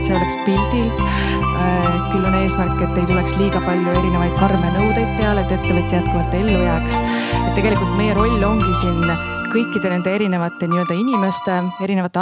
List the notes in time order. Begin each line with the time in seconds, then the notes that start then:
Already playing: C2 E4 G4 C5 G5
0.14 C4 A5
0.56 C2 G4 B5
0.99 C2 G3 C6
1.41 C2 E4 D6
1.83 B1 G4 E6
2.25 B1 E4 E6
2.67 C2 C5
3.10 C2 E4
3.52 C4
3.94 C2 G4 C6
4.36 C2 G3 G5
4.79 C2 E4
5.21 B1 G4
5.64 G1 E4
6.06 A#1 A#3 F4 D5 F5 G5
6.48 A#1 D4
6.91 A#3 A5
7.33 A#1 A#5
7.75 A#1 F3 C6
8.18 A#1 D4 D6
8.59 A1 G4 E6
8.82 A4
9.02 F1 D4 F6
10.71 D6
11.13 F5 B5